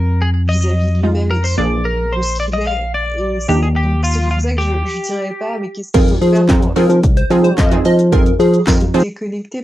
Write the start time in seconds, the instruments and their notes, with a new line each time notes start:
Already playing: tine electric piano F2, synth pluck G#3 F4, clean electric guitar A#4
0.22 clean electric guitar G#4
0.49 clean electric guitar D#5
1.03 synth pluck G#3 D#4 F4
1.31 clean electric guitar A#4
1.44 clean electric guitar C5
1.58 tine electric piano A#1, synth pluck A#3 D4 G#4, clean electric guitar D5
1.85 clean electric guitar A#4
2.13 clean electric guitar C5
2.40 clean electric guitar D5
2.53 clean electric guitar D#5
2.67 clean electric guitar F5
2.94 clean electric guitar D5
3.48 tine electric piano D#2, synth pluck D4 D#4 G4, clean electric guitar G4
3.63 clean electric guitar G#4
3.76 clean electric guitar G4
4.04 clean electric guitar F4
4.31 clean electric guitar F4
4.58 clean electric guitar G4
5.94 tine electric piano F2, synth pluck C4 D#4 F4 G#4, digital synth lead A#4, kick, closed hi-hat, crash, shaker
6.08 closed hi-hat, shaker
6.22 tine electric piano F3, digital synth lead G#4, open hi-hat, shaker
6.36 closed hi-hat, shaker
6.49 tine electric piano F2, synth pluck C4 D#4 F4 A#4, kick, snare, clap, closed hi-hat, shaker
6.62 closed hi-hat, shaker
6.76 tine electric piano F3, synth pluck C4 D#4 F4 G#4, digital synth lead A#4, open hi-hat, shaker
6.90 tine electric piano F3, closed hi-hat, shaker
7.03 tine electric piano C2, kick, closed hi-hat, shaker
7.17 digital synth lead C5, closed hi-hat, shaker
7.30 tine electric piano F3, synth pluck C4 D#4 F4 G#4, open hi-hat, shaker
7.44 digital synth lead C5, closed hi-hat, shaker
7.58 tine electric piano F2, digital synth lead D#5, kick, snare, clap, closed hi-hat, shaker
7.71 synth pluck C4 D#4 F4 G#4, closed hi-hat, shaker
7.85 tine electric piano F3, digital synth lead D#5, open hi-hat, shaker
7.99 closed hi-hat, shaker
8.12 tine electric piano F2, synth pluck C4 D#4 F4 G#4, digital synth lead A#4, kick, closed hi-hat, shaker
8.26 closed hi-hat, shaker
8.40 tine electric piano F3, digital synth lead G#4, open hi-hat, shaker
8.54 closed hi-hat, shaker
8.67 tine electric piano F2, synth pluck C4 D#4 F4 A#4, kick, snare, clap, closed hi-hat, shaker
8.81 closed hi-hat, shaker
8.94 tine electric piano F3, synth pluck C4 D#4 F4 G#4, digital synth lead C5, open hi-hat, shaker